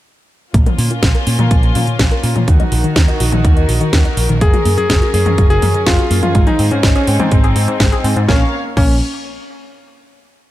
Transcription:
0.54 A#1 A#3 C#4 F4, kick, closed hi-hat
0.66 A#4, closed hi-hat, high tom
0.78 A#2 C#4, open hi-hat
0.91 A#2, closed hi-hat
1.03 A#1 A#3, kick, snare, closed hi-hat
1.15 A#4, closed hi-hat
1.27 A#2 C#4, open hi-hat
1.39 A#2, closed hi-hat, high tom
1.51 A#1 A#3, kick, closed hi-hat
1.63 A#4, closed hi-hat
1.75 A#2 C#4, open hi-hat, high tom
1.87 A#2, closed hi-hat
1.99 A#1 A#3, kick, snare, closed hi-hat
2.11 A#4, closed hi-hat
2.23 A#2 C#4, open hi-hat
2.36 A#2, closed hi-hat, high tom
2.48 D#2 D#3 D#4 F#4 A#4, kick, closed hi-hat
2.60 D#5, closed hi-hat, high tom
2.72 A#1 F#4, open hi-hat
2.84 D#3, closed hi-hat
2.96 D#2 D#4, kick, snare, closed hi-hat
3.08 D#5, closed hi-hat
3.20 A#1 F#4, open hi-hat
3.32 A#1 D#3, closed hi-hat, high tom
3.45 D#2 D#4, kick, closed hi-hat
3.57 D#5, closed hi-hat
3.69 A#1 F#4, open hi-hat
3.81 D#3, closed hi-hat
3.93 D#2 D#4, kick, snare, closed hi-hat
4.05 D#5, closed hi-hat
4.17 A#1 F#4, open hi-hat
4.29 A#1 D#3, closed hi-hat
4.41 F#1 F#3 C#4 G#4, kick, closed hi-hat
4.53 F#4, closed hi-hat, high tom
4.65 F#2 A#3, open hi-hat
4.78 F#2 G#4, closed hi-hat
4.90 F#1 F#3, kick, snare, closed hi-hat
5.02 F#4, closed hi-hat
5.14 F#2 A#3 G#4, open hi-hat
5.26 F#2, closed hi-hat, high tom
5.38 F#1 F#3, kick, closed hi-hat
5.50 F#4 G#4, closed hi-hat
5.62 F#2 A#3, open hi-hat, high tom
5.74 F#2, closed hi-hat
5.87 F#1 F#3 F4, kick, snare, closed hi-hat
5.99 F#4, closed hi-hat
6.11 F#2 A#3, open hi-hat
6.23 F#2 F4, closed hi-hat, high tom
6.35 G#1 G#3 C4 D#4, kick, closed hi-hat
6.47 D#4 G#4, closed hi-hat, high tom
6.59 G#2 C4, open hi-hat
6.71 G#2 C#4, closed hi-hat
6.83 G#1 G#3, kick, snare, closed hi-hat
6.95 C#4 G#4, closed hi-hat
7.07 G#2 C4, open hi-hat
7.20 G#2 C4, closed hi-hat, high tom
7.32 G#1 G#3, kick, closed hi-hat
7.44 G#4, closed hi-hat
7.56 G#2 C4, open hi-hat
7.68 G#2, closed hi-hat
7.80 G#1 G#3, kick, snare, closed hi-hat
7.92 G#4, closed hi-hat
8.04 G#2 C4, open hi-hat
8.16 G#2, closed hi-hat
8.28 A#1 A#3 C#4 A#4 C#5 F5, kick, snare
8.77 A#1 A#3 C#4, kick, crash

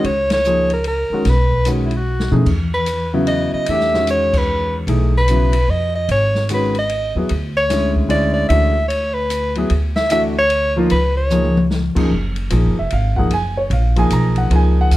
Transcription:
0.04 C#2 C#5, ride
0.30 C#5, snare, ride
0.44 F3 A#3 D#4 G#4, hi-hat pedal
0.70 A#4, ride
0.84 A#4, ride
1.10 D#3 G#3 C#4, muted upright bass stroke
1.14 F#4
1.25 B1, snare, ride
1.29 B4
1.51 kick
1.65 D#3 G#3 C#4 F#4, hi-hat pedal, ride
1.85 E4
1.91 ride
1.97 F#4
2.20 snare
2.31 F#2 B2 E3 A3 D#4 G#4, mid tom
2.46 E2, kick, crash
2.74 B4
2.86 hi-hat pedal, ride
3.13 C#3 F#3 B3 E4
3.27 D#5, ride
3.53 D#5, muted upright bass stroke
3.66 E2 E3 A3 D4, ride
3.70 G4 E5
3.80 snare
3.94 D#3 G#3 C#4 F#4, snare
4.07 C#5, hi-hat pedal, ride
4.33 kick, crash
4.38 B4
4.87 B1 E3 A3 D#4 G#4, ride
5.17 B4
5.28 C#3 F#3 B3 E4, hi-hat pedal, ride
5.53 ride
5.68 F2 D#5
5.95 D#5
6.09 G#1 C#5, ride
6.35 snare
6.49 D#3 G#3 C#4 F#4, hi-hat pedal, ride
6.54 B4
6.75 D#5, ride
6.89 ride
7.15 D#2 F#3 B3 E4 G#4
7.29 D2, ride
7.56 C#5
7.70 D3 G#3 C#4 E4, snare, hi-hat pedal, ride
7.96 kick
8.08 D3 G#3 C#4 E4 D5, ride
8.34 D5
8.49 D2 E3 A3 D4 F#4 E5, ride
8.88 C#5, ride
9.14 B4
9.30 hi-hat pedal, ride
9.55 F#3 B3 E4 G#4, ride
9.70 D2, ride
9.96 E5, snare
10.10 E3 A3 D4 F#4 E5, hi-hat pedal, ride
10.38 C#5
10.50 ride
10.76 F3 A#3 D#4 F4
10.90 C#2 B4, ride
11.17 C#5
11.30 F3 A#3 D#4 G#4, hi-hat pedal, mid tom
11.44 mid tom
11.57 mid tom
11.71 snare
11.95 F#2 F3 A#3 D#4 G#4, muted upright bass stroke, kick, crash
12.11 F#1
12.36 ride
12.50 A#1 F3 A#3 D#4 G#4, hi-hat pedal, ride
12.65 F#1
12.79 F1 E5
12.90 G#1 F5, ride
13.16 F3 A#3 D#4 G#4 F#5, kick
13.30 F#1 G#5, ride
13.57 C#5
13.70 A#1 F5, ride
13.96 F3 A#3 D#4 G#4 G#5, ride
14.10 B1 A#5, hi-hat pedal, ride
14.36 F#5, ride
14.50 C#2 F3 A#3 D#4 G#4, ride
14.55 G#5
14.81 F#5
14.91 D#2, hi-hat pedal, ride

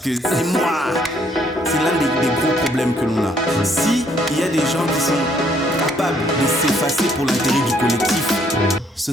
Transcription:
0.24 F#3 B3 D#4 E4 G#4 B4 D#5 F#5 G#5
0.54 F#3 B3 D#4 E4 G#4 B4 D#5 F#5 B5
0.84 F#3 B3 D#4 E4 B4
0.95 E4 B4 D#5 F#5 G#5
1.05 finger snap
1.14 F#3 B3 D#4 E4 G#4
1.35 F#3 B3 D#4 E4 G#4 B4 D#5 F#5 G#5
1.55 F#3 B3 D#4 E4 G#4
1.66 E4 B4 D#5 F#5 G#5
1.85 F#3 B3 D#4 E4 G#4
2.15 F#3 B3 D#4 E4 G#4 B4 D#5 F#5 G#5
2.45 F#3 B3 D#4 E4 B4
2.56 E4 B4 D#5 F#5 G#5
2.66 finger snap
2.75 F#3 B3 D#4 E4 G#4
2.95 F#3 B3 D#4 E4 G#4
3.16 F#3 B3 D#4 E4 G#4
3.37 E4 B4 D#5 F#5 G#5
3.46 E3 B3 C#4 D#4 G#4 B4 D#5 E5, riser
3.76 E3 B3 C#4 D#4 G#4 B4 D#5 E5
4.06 E3 B3 C#4 D#4 B4
4.17 C#4 G#4 B4 D#5 E5
4.27 finger snap
4.36 E3 B3 C#4 D#4 G#4
4.57 E3 B3 C#4 D#4 G#4 B4 D#5 E5
4.77 E3 B3 C#4 D#4 G#4
4.88 C#4 G#4 B4 D#5 E5
5.07 E3 B3 C#4 D#4 G#4
5.37 E3 B3 C#4 D#4 G#4 B4 D#5 E5
5.67 E3 B3 C#4 D#4 B4
5.78 C#4 G#4 B4 D#5 E5
5.89 finger snap
5.98 E3 B3 C#4 D#4 G#4
6.18 E3 B3 C#4 D#4 G#4
6.29 C#4 G#4 B4 D#5 E5
6.38 E3 B3 C#4 D#4 G#4
6.49 C#4 G#4 B4 D#5 E5
6.59 C#4 G#4 B4 D#5 E5
6.68 E1 F#3 G#3 B3 D#4 E4 G#4 B4 D#5 F#5 G#5, snare, closed hi-hat, riser
6.89 closed hi-hat
6.98 E1 F#3 B3 D#4 E4 G#4 B4 D#5 F#5 B5, snare
7.09 closed hi-hat
7.28 F#3 B3 D#4 E4 B4, snare, closed hi-hat
7.34 closed hi-hat
7.40 E1 E4 B4 D#5 F#5 G#5, closed hi-hat
7.45 closed hi-hat
7.50 B5, snare, closed hi-hat
7.59 F#3 B3 D#4 E4 G#4
7.70 G#5, closed hi-hat
7.79 E1 F#3 B3 D#4 E4 G#4 B4 D#5 F#5 G#5
7.90 closed hi-hat
7.99 F#3 B3 D#4 E4 G#4 F#5, closed hi-hat
8.05 closed hi-hat
8.10 E1 E4 B4 D#5 F#5 G#5, snare, closed hi-hat
8.13 closed hi-hat
8.17 closed hi-hat
8.29 F#3 B3 D#4 E4 G#4 E5, snare, closed hi-hat
8.50 closed hi-hat
8.59 E1 F#3 B3 D#4 E4 G#4 B4 D#5 F#5 G#5
8.70 closed hi-hat

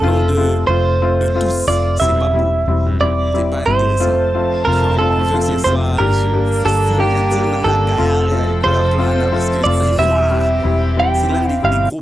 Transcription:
Already playing: A4
0.02 F1 A3 C4 F4
0.37 A3 C4 F4
0.67 F1 A3 C4 F4 C5
1.02 A3 C4 F4
1.35 A3 C4 F4
1.67 F1 A3 C4 F4 D5
2.00 E1 G3 C4 E4 E5
2.33 G3 C4 E4
2.67 E1 G3 C4 E4
3.00 G3 C4 E4 D5
3.34 G3 C4 E4
3.66 G1 G3 C4 E4 C5
4.00 F1 F3 A3 C4 F4 A5
4.34 A3 C4 F4
4.65 F1 A3 C4 F4 A#4
4.99 A3 C4 F4 A4
5.32 A3 C4 F4
5.64 F1 A3 C4 F4 C5
5.98 G1 G3 A#3 D4 G4 A#4
6.33 A#3 D4 G4
6.65 G1 A#3 D4 G4 A4
6.98 A#3 D4 G4
7.31 A#3 D4 G4
7.64 G1 A#3 D4 G4 A4
7.98 F1 F3 A3 C4 F4 A4
8.31 A3 C4 F4
8.64 F1 A3 C4 F4 C5
8.98 A3 C4 F4
9.32 A3 C4 F4
9.64 F1 A3 C4 F4 D5
9.98 E1 E3 G3 C4 E4 G4 E5
10.30 G3 C4 E4
10.63 E1 G3 C4 E4
10.97 G3 C4 E4 G5
11.29 C4 E4
11.51 F5
11.63 G1 G3 C4 E4 F5

